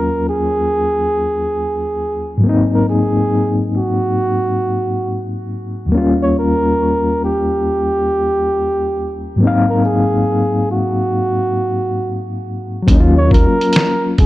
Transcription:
0.00 2.38 D#2 soft
0.00 2.39 F#3 soft
0.00 2.41 A#3 soft
0.00 2.42 C#4 medium
0.00 2.44 F4 medium
0.00 0.24 A#4 medium
0.29 2.41 G#4 medium
2.38 5.85 G#2 medium
2.38 5.86 F#3 soft
2.44 5.88 A#3 medium
2.44 5.89 C4 medium
2.49 5.91 D#4 medium
2.74 2.87 A#4 medium
2.89 3.72 G#4 medium
3.77 5.30 F#4 medium
5.86 9.33 D#2 medium
5.86 5.99 F#3 soft
5.92 9.38 G3 soft
5.92 9.36 A#3 medium
5.92 9.37 C#4 medium
5.97 9.39 F4 medium
6.23 6.35 C#5 medium
6.39 7.20 A#4 medium
7.25 9.37 G4 medium
9.36 12.82 G#2 medium
9.36 12.81 F#3 soft
9.40 12.84 A#3 medium
9.40 12.85 C4 soft
9.45 12.86 D#4 soft
9.45 12.87 F5 medium
9.70 9.83 A#4 medium
9.85 10.73 G#4 medium
10.71 12.25 F#4 medium
12.82 14.26 F#3 medium
12.87 13.47 D#2 loud
12.87 14.26 A#3 medium
12.87 14.26 C#4 medium
12.87 kick loud
12.87 closed hi-hat loud
12.94 12.99 D#4 medium
13.00 14.26 F4 medium
13.18 13.31 C#5 medium
13.31 14.15 A#4 medium
13.31 kick medium
13.31 closed hi-hat medium
13.61 closed hi-hat soft
13.73 snare loud
13.73 closed hi-hat medium
14.18 14.26 C2 medium
14.18 14.26 G#4 medium
14.18 kick medium
14.18 closed hi-hat medium

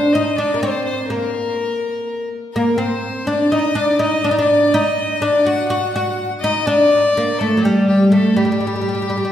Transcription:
0.00 0.15 D4 medium
0.00 0.14 C5 medium
0.13 0.38 D#4 medium
0.13 0.38 D#5 medium
0.37 0.56 D4 medium
0.37 0.61 D5 medium
0.54 0.61 A#3 medium
0.60 1.10 C4 medium
0.60 0.84 C5 medium
0.84 1.08 C5 medium
1.08 2.27 A#3 medium
1.08 2.26 A#4 medium
2.54 2.77 A#3 medium
2.54 2.80 A#4 medium
2.78 3.28 C4 medium
2.78 3.29 C5 medium
3.27 3.52 D4 medium
3.27 3.53 D5 medium
3.52 3.75 D#4 medium
3.52 3.78 D#5 medium
3.75 3.99 D4 medium
3.75 4.00 D5 medium
3.99 4.24 D#4 medium
3.99 4.28 D#5 medium
4.24 4.31 D4 medium
4.24 4.39 D5 medium
4.31 4.38 D#4 medium
4.38 4.74 D4 medium
4.38 4.75 D5 medium
4.73 5.21 D#4 medium
4.73 5.23 D#5 medium
5.22 5.44 D4 medium
5.22 5.47 D5 medium
5.45 5.69 F#4 medium
5.45 5.68 F#5 medium
5.69 5.92 F#4 medium
5.69 5.92 F#5 medium
5.93 6.29 F#4 medium
5.93 6.27 F#5 medium
6.41 6.67 D#4 medium
6.41 6.68 D#5 medium
6.66 7.12 D4 medium
6.66 7.40 D5 medium
7.17 7.40 A#3 medium
7.39 7.58 A3 medium
7.39 7.64 A4 medium
7.57 7.64 F#3 medium
7.63 8.14 G3 medium
7.63 7.87 G4 medium
7.88 8.10 G4 medium
8.12 8.36 A3 medium
8.12 8.38 A4 medium
8.36 8.43 G3 medium
8.36 9.32 G4 medium
8.45 8.51 G3 soft
8.52 8.58 G3 soft
8.60 8.66 G3 soft
8.67 8.73 G3 medium
8.76 8.80 G3 soft
8.81 8.88 G3 soft
8.89 8.93 G3 soft
8.95 9.01 G3 soft
9.02 9.08 G3 soft
9.10 9.16 G3 soft
9.17 9.24 G3 soft
9.25 9.32 G3 soft

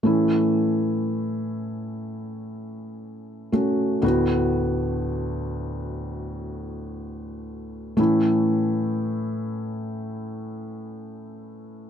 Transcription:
0.03 3.99 A2 soft
0.03 3.99 E3 soft
0.03 3.48 A3 soft
0.03 3.49 C#4 soft
0.03 3.50 E4 soft
3.52 4.03 A3 soft
3.52 4.03 C#4 soft
3.52 4.03 F#4 soft
4.02 7.94 D2 soft
4.02 7.94 A2 soft
4.02 7.94 B3 soft
4.02 7.94 D4 soft
4.02 7.95 F#4 medium
7.97 11.89 A2 medium
7.97 11.89 E3 soft
7.97 11.89 A3 soft
7.97 11.89 C#4 soft
7.97 11.89 E4 medium

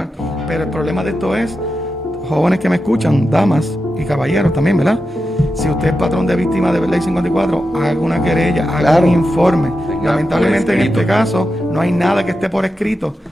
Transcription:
0.19 2.92 D2 soft
0.65 1.40 A3 soft
1.12 1.86 F4 soft
1.58 2.32 A4 soft
2.04 2.77 F4 soft
2.49 3.21 A3 soft
2.95 3.66 A2 soft
3.41 4.12 A3 soft
3.84 4.55 F4 soft
4.29 4.98 A4 soft
4.73 5.41 F4 soft
5.16 5.58 A3 soft
5.59 8.11 D2 soft
6.00 6.69 A#3 soft
6.45 7.12 E4 soft
6.88 7.55 G4 soft
7.30 7.98 E4 soft
7.72 8.41 A#3 soft
8.16 10.71 D2 medium
8.59 9.27 D3 soft
9.00 9.69 E4 soft
9.45 10.13 G4 soft
9.88 10.58 E4 soft
10.32 10.76 A#3 soft
10.77 12.45 A1 soft
11.19 11.86 A3 soft
11.60 12.29 D4 soft
12.03 12.45 F4 medium

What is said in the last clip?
Exacto. Pero el problema de esto es, jóvenes que me escuchan, damas y caballeros también, ¿verdad? Si usted es patrón de víctima de ley 54, haga una querella, haga Claro. un informe. Tenga Lamentablemente en este caso no hay nada que esté por escrito